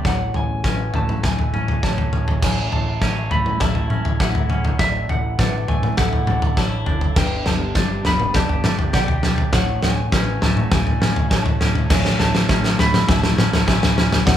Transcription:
0.04 A1 A2 C#3 A3 F#4 C#5 F#5, kick, snare, floor tom
0.34 A1 G#5, floor tom
0.64 A1 C#4 B4, kick, snare
0.94 A1 A3 A5, floor tom
1.09 mid tom
1.23 A1 G#5, kick, snare, floor tom
1.39 floor tom
1.54 A1 C#4, mid tom
1.68 floor tom
1.83 A1 C#5 A5, kick, snare
1.98 floor tom
2.12 A1 C#4, floor tom
2.28 floor tom
2.42 A1 A2 F#3 E4 C#5 G#5, kick, snare, floor tom, crash
2.72 A1 A5, floor tom
3.01 A1 C#4 E5, kick, snare
3.31 A1 A3 B5, floor tom
3.46 mid tom
3.60 A1 E4 E5 A5, kick, snare, floor tom
3.75 floor tom
3.90 A1 C#4, mid tom
4.05 floor tom
4.20 A1 E4 E5 F#5, kick, snare
4.35 floor tom
4.50 C#4, floor tom
4.65 floor tom
4.79 A1 A2 D3 A3 D5 E5, kick, snare, floor tom
5.09 A1 F#5, floor tom
5.39 A1 D4 B4, kick, snare, mid tom
5.68 A1 A3 G#5, floor tom
5.83 mid tom
5.97 A1 E4 A4 F#5, kick, snare, floor tom
6.13 floor tom
6.27 A1 D4, floor tom, mid tom
6.42 floor tom
6.57 A1 E4 C#5 A5, kick, snare
6.86 F#1 D4, floor tom
7.01 floor tom
7.16 G1 G2 G3 B3 G4 B4 G5, kick, snare, floor tom, crash
7.46 G1 A5, snare, floor tom
7.75 G1 D4 D5, kick, snare
8.05 G1 B3 B5, snare, floor tom
8.20 mid tom
8.34 G1 G4 D5 A5, kick, snare, floor tom
8.49 floor tom
8.64 G1 D4, snare, mid tom
8.79 floor tom
8.93 B1 G4 D5 G5, kick, snare
9.08 floor tom
9.23 D4, snare, floor tom
9.38 floor tom
9.53 A1 A2 C#3 A3 F#4 C#5 F#5, kick, snare, floor tom
9.83 A1 G#5, snare, floor tom
10.12 A1 C#4 B4, kick, snare
10.41 A1 A3 A5, snare, floor tom
10.57 mid tom
10.72 A1 G#5, kick, snare, floor tom
10.87 floor tom
11.01 A1 C#4, snare, mid tom
11.16 floor tom
11.30 A1 C#5 A5, kick, snare
11.46 floor tom
11.60 A1 C#4, snare, floor tom
11.75 floor tom
11.90 A1 A2 F#3 E4 C#5 G#5, kick, snare, floor tom, crash
12.05 snare
12.19 A1 A5, snare, floor tom
12.35 snare
12.49 A1 C#4 E5, kick, snare
12.64 snare
12.78 A1 A3 B5, snare, floor tom
12.94 snare, mid tom
13.08 A1 E4 E5 A5, kick, snare, floor tom
13.23 snare, floor tom
13.38 A1 C#4, snare, mid tom
13.53 snare, floor tom
13.67 A1 E4 E5 G#5, kick, snare
13.83 snare, floor tom
13.97 C#4, snare, floor tom
14.12 snare, floor tom
14.26 A1 A2 D3 F#3 A3 D5 F#5, kick, snare, floor tom

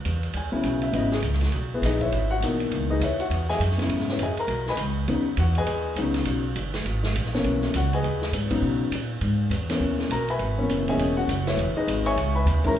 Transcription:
0.05 E2, hi-hat pedal, ride
0.23 ride
0.33 D#2 G#5, ride
0.52 C#3 F#3 B3 E4, muted upright bass stroke
0.63 B1, hi-hat pedal, ride
0.82 E5, ride
0.93 G#1 C#3 F#3 B3 E4 D#5, ride
1.12 G#4, snare
1.23 C#2, hi-hat pedal, ride
1.32 snare
1.41 snare, ride
1.52 B1, ride
1.74 B3 E4 G#4 B4
1.82 A#1 D#4 G#4 B4 D#5, snare, hi-hat pedal, ride
2.01 E4 B4 C#5 E5, kick, ride
2.11 G#1, ride
2.31 F#4 F#5
2.41 B1 B2 E3 A#3 D#4, hi-hat pedal, ride
2.60 ride
2.70 C#2, ride
2.90 D#4 G#4 B4 D#5
3.00 D#2 E4 C#5 E5, hi-hat pedal, ride
3.04 B4
3.20 F#4 F#5, ride
3.30 E2, ride
3.49 G#4 D#5 E5 G#5, snare
3.60 F#2, hi-hat pedal, ride
3.71 snare
3.78 C#3 F#3 B3 E4, snare, ride
3.88 G#2, ride
3.99 snare
4.09 E4 B4 C#5 E5, snare
4.19 F#2 G#5, hi-hat pedal, ride
4.23 G#4 D#5 E5
4.37 A#4 A#5, muted upright bass stroke, ride
4.47 B1, ride
4.66 B4 D#5 G#5 B5, snare
4.77 C#2, hi-hat pedal, ride
5.08 D#2 C#3 F#3 B3 D#4, ride
5.37 E2 F#4 F#5, hi-hat pedal, ride
5.55 G#4 B4 D#5 G#5, ride
5.66 D#2, ride
5.96 C#2 C#3 F#3 B3 D#4, hi-hat pedal, ride
6.14 snare, ride
6.25 B1, ride
6.56 G1, hi-hat pedal, ride
6.74 snare, ride
6.85 G#1, ride
7.03 snare
7.15 A#1, hi-hat pedal, ride
7.24 snare
7.33 B2 E3 A#3 C#4, snare
7.44 B1, ride
7.62 snare
7.74 C#2 F#4 F#5, hi-hat pedal, ride
7.93 G#4 B4 D#5 G#5, ride
8.03 D#2, ride
8.22 snare
8.32 G#2, hi-hat pedal, ride
8.51 C#3 F#3 B3 D#4, kick, ride
8.62 B2
8.91 A#2, hi-hat pedal, ride
9.21 G#2, ride
9.50 E2, hi-hat pedal, ride
9.69 B2 E3 A#3 C#4, snare, ride
9.80 D#2
9.99 snare
10.10 B1 A#4 A#5, hi-hat pedal, ride
10.28 B4 E5 G#5 B5, ride
10.39 G#1, ride
10.58 B2 E3 A#3 C#4
10.69 F#1, hi-hat pedal, ride
10.88 B2 E3 A#3 C#4 G#4 D#5 E5 G#5, ride
10.98 E1, ride
11.17 F#4 F#5
11.28 F#1, hi-hat pedal, ride
11.47 E4 B4 C#5 E5, snare, ride
11.57 E1, ride
11.75 D#4 G#4 B4 D#5, muted upright bass stroke
11.87 G#1, hi-hat pedal, ride
12.06 C#5 E5 G#5 C#6, ride
12.16 C#2, ride
12.35 B4 E5 G#5 B5
12.45 D#2, hi-hat pedal, ride
12.64 D#3 G#3 C#4 E4 A#4 A#5, kick, ride
12.75 E2, ride

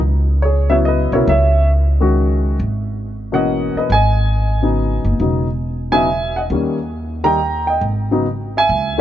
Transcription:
Already playing: C#2
0.42 G#4 C#5
0.69 C#3 F#3 B3 E4 C#5 E5
0.85 B4 D#5
1.12 B1 C#3 F#3 B3 E4 A#4 C#5
1.27 C#2 C#5 E5
2.00 D#3 G#3 C#4 F#4
2.59 G#1
3.32 B2 E3 A#3 C#4 D#5 F#5
3.75 B4 D#5, muted upright bass stroke
3.90 G#1 G#5
3.94 D#5
4.62 C#3 F#3 B3 D#4
5.04 F#1
5.20 E1 C#3 F#3 B3 D#4
5.92 C#3 F#3 B3 D#4 E5 G#5
6.36 D#5 F#5
6.50 D#2 D#3 G3 A#3 C#4
7.24 D#3 G3 A#3 D#4 G5 A#5
7.67 D#5 G5
7.81 G#1
8.11 C#3 F#3 B3 D#4
8.57 E5 G#5
8.69 C#2
8.98 D#3

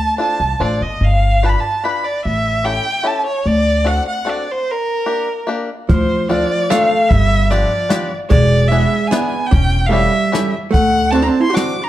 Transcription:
Already playing: D2 A5
0.18 D4 F4 A4 C5 A5
0.40 C2
0.60 A1 D4 F4 A4 C5 D5
0.81 G1 D#5
1.01 G1 F5
1.43 D4 F4 G4 B4 A5
1.49 B5
1.60 A5
1.84 D4 F4 G4 B4 B5
2.04 D5
2.25 A1 E5
2.64 C#4 E4 G4 A4 G5
3.03 C#4 E4 G4 A4 A5
3.26 C#5
3.46 D2 D5
3.84 C4 D4 F#4 A4 F#5
4.09 F#5
4.25 C4 D4 F#4 A4
4.30 D5
4.51 C5
4.71 A#4
5.06 A#3 D4 G4 A#4
5.47 A#3 D4 G4 A#4
5.89 D2 F3 C5, kick, closed hi-hat
6.29 F3 C4 D4 F4 A4 D5, closed hi-hat
6.70 A3 C4 D4 F4 A4 F5, snare, closed hi-hat
7.08 G1 G3 E5, kick, closed hi-hat
7.50 F3 B3 D4 F4 G4 D5, closed hi-hat
7.89 B3 D4 F4 G4, snare, closed hi-hat
8.30 E1 G#3 D5, kick, closed hi-hat
8.68 G#3 B3 G#4 E5, closed hi-hat
8.72 D4 E4
9.07 B3 G#5
9.12 B3 D4 E4 G#4, snare, closed hi-hat
9.47 G5
9.51 E1 C#4, kick, closed hi-hat
9.86 A3 E5 F5
9.90 G3 C#4 E4 G4 A4, closed hi-hat
10.32 C#4 E4 G4 A4, snare, closed hi-hat
10.71 A3 F#5, kick, closed hi-hat
10.75 D2
11.11 C4 D4 F#4 A5, closed hi-hat
11.15 A4
11.22 C4 D4 A#5
11.29 A5
11.40 E4 C6
11.50 C4 F#4
11.54 D4 F#4 A4 D6, snare, closed hi-hat
11.81 D4 A#5

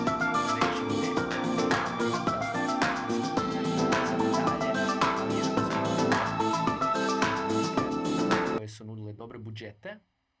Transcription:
Already playing: A#3 C4 D4 F4 A5 D6
0.07 E5, kick, closed hi-hat, cabasa, shaker
0.20 F5, closed hi-hat, high conga, shaker
0.34 F1 D5, open hi-hat, cabasa
0.48 E5, closed hi-hat, cabasa, shaker
0.61 A#3 C4 D4 F4 A4, kick, clap, closed hi-hat, high conga, cabasa, shaker
0.75 closed hi-hat, shaker
0.89 D2 G5, open hi-hat, cabasa
1.02 closed hi-hat, high conga, cabasa, shaker
1.17 A#1 A#3 C4 D4 F4 A#4 C5, kick, closed hi-hat, low conga, cabasa, shaker
1.31 clap, closed hi-hat, shaker
1.44 A#1, open hi-hat, high conga, cabasa
1.58 F1 A#3 C4 D4 F4 A4, closed hi-hat, cabasa, shaker
1.71 F4, kick, clap, closed hi-hat, cabasa, shaker
1.86 A#1, closed hi-hat, shaker
1.99 A#2 A#4, open hi-hat, high conga, cabasa
2.13 A#1 F4, closed hi-hat, cabasa, shaker
2.26 E5, kick, closed hi-hat, low conga, cabasa, shaker
2.40 F5, open hi-hat, high conga, shaker
2.54 A#1 A#3 C4 D4 F4 D5 A5, open hi-hat, cabasa
2.68 E5, closed hi-hat, cabasa, shaker
2.82 F4, kick, clap, closed hi-hat, high conga, cabasa, shaker
2.96 closed hi-hat, shaker
3.09 A#2, open hi-hat, cabasa
3.23 closed hi-hat, high conga, cabasa, shaker
3.37 A1 G3 B3 C4 E4 A4 E5 E6, kick, closed hi-hat, crash, low conga, cabasa, shaker
3.51 closed hi-hat, shaker
3.64 A1, open hi-hat, high conga, cabasa
3.77 G1 G3 B3 C4 E4 A4, closed hi-hat, cabasa, shaker
3.92 E4, kick, clap, closed hi-hat, cabasa, shaker
4.06 A1, closed hi-hat, shaker
4.19 A2 A4, open hi-hat, high conga, cabasa
4.32 A1 E4, closed hi-hat, cabasa, shaker
4.47 D5, kick, closed hi-hat, cabasa, shaker
4.61 E5, closed hi-hat, high conga, shaker
4.74 G1 C5, open hi-hat, cabasa
4.88 D5, closed hi-hat, cabasa, shaker
5.02 G3 C4 E4 A4, kick, clap, closed hi-hat, high conga, cabasa, shaker
5.16 closed hi-hat, shaker
5.30 D2, open hi-hat, cabasa
5.43 closed hi-hat, high conga, cabasa, shaker
5.57 A1 G3 C4 E4 A4 B4 C5 A5, kick, closed hi-hat, low conga, cabasa, shaker
5.71 clap, closed hi-hat, shaker
5.85 A1, open hi-hat, high conga, cabasa
5.98 G1 G3 B3 C4 E4 A4, closed hi-hat, cabasa, shaker
6.12 E4, kick, clap, closed hi-hat, cabasa, shaker
6.26 A1, closed hi-hat, shaker
6.40 A2 A4, open hi-hat, high conga, cabasa
6.53 A1 E4, closed hi-hat, cabasa, shaker
6.67 D5, kick, closed hi-hat, low conga, cabasa, shaker
6.81 E5, closed hi-hat, high conga, shaker
6.94 G3 C4 E4 A4 C5, open hi-hat, cabasa
7.08 D5, closed hi-hat, cabasa, shaker
7.22 E4, kick, clap, closed hi-hat, high conga, cabasa, shaker
7.36 closed hi-hat, shaker
7.49 A2, open hi-hat, cabasa
7.63 closed hi-hat, high conga, cabasa, shaker
7.77 D2 F3 C4 D4 E4 A4 D5, kick, closed hi-hat, low conga, cabasa, shaker
7.91 closed hi-hat, shaker
8.04 D2, open hi-hat, high conga, cabasa
8.17 C2 F3 C4 D4 E4 A4, closed hi-hat, cabasa, shaker
8.31 A4, kick, clap, closed hi-hat, cabasa, shaker
8.46 D2, closed hi-hat, shaker

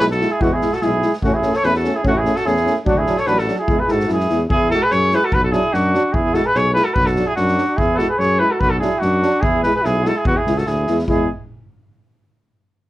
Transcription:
0.00 B1 G#3, snare
0.11 F#4 A4, snare
0.20 G#3 E4, snare
0.30 E4 G#4
0.41 E2 G#3 B3 E4 F#4, kick
0.53 E4 G#4
0.62 G#3 E4, snare
0.72 F#4 A4, snare
0.82 B1 G#3 E4 G#4, snare
1.02 G#3 E4, snare
1.13 snare
1.22 A1 A3 C#4 F#4, kick
1.33 E4 G#4
1.42 A3 C#4, snare
1.54 A4 C#5, snare
1.63 E2 A3 C#4 E4 B4, snare
1.75 F#4 A4, snare
1.84 A3 C#4, snare
1.95 E4 G#4
2.03 A1 A3 C#4 F#4, kick
2.13 E4
2.18 G#4
2.25 A3 C#4, snare
2.36 F#4 A4, snare
2.45 E2 A3 C#4 E4 G#4, snare
2.57 snare
2.65 A3 C#4, snare
2.86 D2 F#3 D4 F#4, kick
2.98 E4 G#4
3.07 F#3 D4, snare
3.17 A4 C#5, snare
3.27 A1 F#3 D4 F#4 B4, snare
3.39 F#4 A4, snare
3.46 F#3 D4, snare
3.59 E4 G#4
3.68 E2 G#3 E4, kick
3.79 G#4 B4
3.88 G#2 G#3 E4 A4, snare
3.93 F#4
4.00 snare
4.07 F#2 E4, snare
4.12 G#3 E4 G#4
4.20 snare
4.29 E2 G#3 E4, snare
4.49 E2 E4 G#4, kick
4.71 G#3 E4 F#4 A4, snare
4.83 G#4 B4
4.91 F#2 G#4 C#5, snare
5.11 G#3 E4 G#4 B4, snare
5.24 F#4 A4
5.32 B1 F#4 B4, kick
5.44 F#4 A4
5.52 F#3 D4 E4 G#4, snare
5.73 F#2 D4 F#4, snare
5.93 F#3 D4, snare
6.13 E2 E4 G#4, kick
6.34 G#3 E4 F#4 A4, snare
6.45 G#4 B4
6.53 B1 G#4 C#5, snare
6.73 G#3 E4 G#4 B4, snare
6.83 F#4 A4
6.94 B1 F#4 B4, kick
7.04 F#4 A4, snare
7.16 F#3 D4, snare
7.27 E4 G#4
7.36 F#2 D4 F#4, snare
7.48 snare
7.57 F#3 D4, snare
7.77 E2 E4 G#4, kick
7.95 E4 F#4 G#4 A4 B4
7.99 G#3, snare
8.08 G#4 B4
8.18 F#2 G#4 C#5, snare
8.39 G#3 E4 G#4 B4
8.51 F#4 A4
8.60 B1 F#4 B4, kick
8.70 F#4 A4
8.79 F#3 D4 E4 G#4, snare
8.99 F#2 D4 F#4, snare
9.23 F#3 D4, snare
9.41 E2 E4 G#4, kick
9.63 G#3 E4 G#4 B4, snare
9.74 G#4 B4
9.82 B1 E4 G#4, snare
10.04 G#3 E4 F#4 A4, snare
10.15 E4 G#4
10.25 E2 B3 F#4, kick
10.36 E4 G#4
10.46 C#2 G#3 E4, snare
10.57 F#4 A4, snare
10.67 D2 E4 G#4, snare
10.87 E2 G#3 E4, snare
10.99 snare
11.06 E2 G#3 E4 G#4, kick

